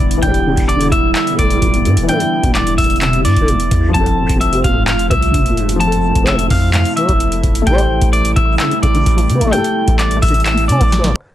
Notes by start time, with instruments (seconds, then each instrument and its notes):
Already playing: ambient pad D3 G3 B3 E4, grand piano E3 D4 E4, clean electric guitar D5
0.00 808-style bass E1
0.11 closed hi-hat
0.17 grand piano E3
0.22 808-style bass E1, grand piano D4, clean electric guitar G5, kick, closed hi-hat
0.29 grand piano G4
0.34 closed hi-hat
0.57 808-style bass E1, kick, closed hi-hat
0.68 clean electric guitar D5, closed hi-hat
0.81 closed hi-hat
0.92 808-style bass E1, clean electric guitar E5, kick, closed hi-hat
1.15 clean electric guitar E5, clap, closed hi-hat
1.27 closed hi-hat
1.39 808-style bass E1, clean electric guitar D5, kick, closed hi-hat
1.50 closed hi-hat
1.62 808-style bass E1, kick, closed hi-hat
1.74 closed hi-hat
1.85 808-style bass G2, closed hi-hat
1.97 808-style bass E1, closed hi-hat
2.03 grand piano E3
2.09 grand piano D4, clean electric guitar G5, closed hi-hat
2.14 grand piano E4
2.20 closed hi-hat
2.43 808-style bass E1, kick, closed hi-hat
2.55 clean electric guitar D5, clap, closed hi-hat
2.67 closed hi-hat
2.78 808-style bass E1, clean electric guitar E5, kick, closed hi-hat, open hi-hat
2.84 closed hi-hat
2.90 closed hi-hat
2.96 closed hi-hat
3.02 clean electric guitar E5, clap, closed hi-hat
3.13 closed hi-hat
3.25 808-style bass G2, clean electric guitar D5, closed hi-hat
3.36 808-style bass E1, kick, closed hi-hat
3.48 closed hi-hat
3.60 closed hi-hat
3.71 808-style bass E2, kick, closed hi-hat
3.89 grand piano F3
3.94 808-style bass F1, ambient pad C3 F3 A3 F4, grand piano C4, clean electric guitar A5, kick, closed hi-hat
4.00 grand piano A4
4.06 closed hi-hat
4.29 808-style bass F1, kick, closed hi-hat
4.41 clean electric guitar E5, closed hi-hat
4.53 closed hi-hat
4.64 808-style bass F1, clean electric guitar F5, kick, closed hi-hat
4.87 clean electric guitar F5, clap, closed hi-hat
4.99 closed hi-hat
5.10 808-style bass C2, clean electric guitar E5, kick, closed hi-hat
5.22 closed hi-hat
5.34 808-style bass F1, kick, closed hi-hat
5.46 closed hi-hat
5.57 closed hi-hat
5.69 closed hi-hat
5.76 grand piano F3
5.80 grand piano C4, ambient pad E4, clean electric guitar A5, closed hi-hat
5.87 grand piano A4
5.92 closed hi-hat
6.15 808-style bass F1, kick, closed hi-hat
6.27 clean electric guitar E5, clap, closed hi-hat
6.39 closed hi-hat
6.50 808-style bass F2, clean electric guitar F5, kick, open hi-hat
6.73 clean electric guitar F5, clap, closed hi-hat
6.85 closed hi-hat
6.96 clean electric guitar E5, closed hi-hat
7.09 808-style bass F1, kick, closed hi-hat
7.20 closed hi-hat
7.32 closed hi-hat
7.43 808-style bass F1, kick, closed hi-hat
7.55 closed hi-hat
7.62 grand piano A3
7.67 808-style bass A1, ambient pad C3 G3 A3, grand piano G4, clean electric guitar G5, kick, closed hi-hat
7.73 grand piano C5
7.78 closed hi-hat
8.02 808-style bass A1, kick, closed hi-hat
8.13 clean electric guitar D5, closed hi-hat
8.25 closed hi-hat
8.36 808-style bass A1, clean electric guitar E5, kick, closed hi-hat
8.60 clean electric guitar E5, clap, closed hi-hat
8.71 closed hi-hat
8.83 808-style bass A1, clean electric guitar D5, kick, closed hi-hat
8.95 closed hi-hat
9.06 808-style bass A1, kick, closed hi-hat
9.18 closed hi-hat
9.29 808-style bass C3, closed hi-hat
9.41 808-style bass A1, closed hi-hat
9.47 grand piano A3
9.52 grand piano G4, clean electric guitar G5, closed hi-hat
9.58 grand piano A4
9.64 closed hi-hat
9.88 808-style bass A1, kick, closed hi-hat
9.99 clean electric guitar D5, clap, closed hi-hat
10.11 closed hi-hat
10.22 808-style bass A1, clean electric guitar E5, kick, closed hi-hat, open hi-hat
10.28 closed hi-hat
10.34 closed hi-hat
10.40 closed hi-hat
10.45 clean electric guitar E5, clap, closed hi-hat
10.57 closed hi-hat
10.68 808-style bass C3, clean electric guitar D5, closed hi-hat
10.81 808-style bass A1, kick, closed hi-hat
10.92 snare, closed hi-hat
11.04 snare, closed hi-hat